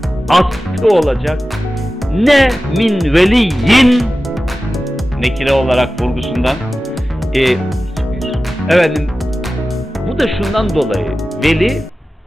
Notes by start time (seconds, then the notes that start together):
Already playing: A3 F#4
0.03 B1 D#3 B3 D#4 F#4 A4 D#5, kick, closed hi-hat
0.28 B3 D#4 F#4 A4 B4, closed hi-hat
0.40 B1, kick
0.53 snare, clap, closed hi-hat
0.65 F#2
0.77 B3 D#4 F#4 A4 D#5, closed hi-hat
0.90 closed hi-hat
1.02 kick, closed hi-hat
1.15 B1
1.27 B3 D#4 F#4 A4 D#5, kick, closed hi-hat
1.40 closed hi-hat
1.52 G#1, snare, clap, closed hi-hat
1.64 B3 D#4 F#4 A4 F#5
1.77 open hi-hat
2.01 F#1 E3 C#4 E4 F#4 A4 E5, kick, closed hi-hat
2.26 C#4 E4 F#4 A4 E5, closed hi-hat
2.39 F#1, kick
2.51 snare, clap, closed hi-hat
2.64 C#2
2.76 C#4 E4 F#4 A4 E5, closed hi-hat
2.88 closed hi-hat
3.01 kick, closed hi-hat
3.13 F#1
3.25 C#4 E4 F#4 A4 F#5, kick, closed hi-hat
3.38 closed hi-hat
3.50 F#1, snare, closed hi-hat
3.59 C#4, snare
3.63 E4 F#4 A4 E5
3.67 snare
3.75 snare, open hi-hat
3.83 snare
3.92 snare
4.00 C#2 C#3 G#3 B3 C#4 E4 G#4 B4 E5, kick, closed hi-hat
4.25 C#4 E4 G#4 B4 E5, closed hi-hat
4.37 C#2, kick
4.50 snare, clap, closed hi-hat
4.62 G#1
4.74 C#4 E4 G#4 B4 C#5, closed hi-hat
4.87 closed hi-hat
4.99 kick, closed hi-hat
5.12 C#2
5.24 C#4 E4 G#4 B4 E5, kick, closed hi-hat
5.36 closed hi-hat
5.49 C#2, snare, clap, closed hi-hat
5.61 C#4 E4 G#4 B4 E5
5.74 open hi-hat
5.98 D#2 D#3 A3 C#4 D#4 F#4 A4 D#5, kick, closed hi-hat
6.23 C#4 D#4 F#4 A4 D#5, closed hi-hat
6.35 D#2, kick
6.48 snare, clap, closed hi-hat
6.60 A2
6.72 C#4 D#4 F#4 A4 C#5, closed hi-hat
6.85 closed hi-hat
6.97 kick, closed hi-hat
7.10 D#2
7.22 C#4 D#4 F#4 A4 D#5, kick, closed hi-hat
7.35 closed hi-hat
7.47 F#2, snare, clap, closed hi-hat
7.59 C#4 D#4 F#4 A4 F#5
7.72 kick, open hi-hat
7.97 B1 B3 D#4 F#4 A4 D#5, kick, closed hi-hat
8.21 B3 D#4 F#4 A4 D#5, closed hi-hat
8.34 B1, kick
8.46 snare, clap, closed hi-hat
8.59 F#2
8.71 B3 D#4 F#4 A4 D#5, closed hi-hat
8.84 closed hi-hat
8.96 kick, closed hi-hat
9.08 B1
9.20 B3 D#4 F#4 A4 D#5, kick, closed hi-hat
9.33 closed hi-hat
9.45 B1, snare, clap, closed hi-hat
9.58 B3 D#4 F#4 A4 D#5
9.71 open hi-hat
9.95 F#1 E3 C#4 E4 F#4 A4 E5, closed hi-hat
10.19 C#4 E4 F#4 A4 E5, closed hi-hat
10.32 F#1
10.45 snare, clap, closed hi-hat
10.57 F#1
10.69 C#4 E4 F#4 A4 E5, closed hi-hat
10.82 closed hi-hat
10.94 G#1 D#3 G#3 C#4 D#4 F#4 G#4 D#5, closed hi-hat
11.07 G#1
11.19 C#4 D#4 F#4 G#4 D#5, closed hi-hat
11.31 closed hi-hat
11.44 G#1, snare, clap, closed hi-hat
11.56 C#4 D#4 F#4 G#4 D#5
11.69 open hi-hat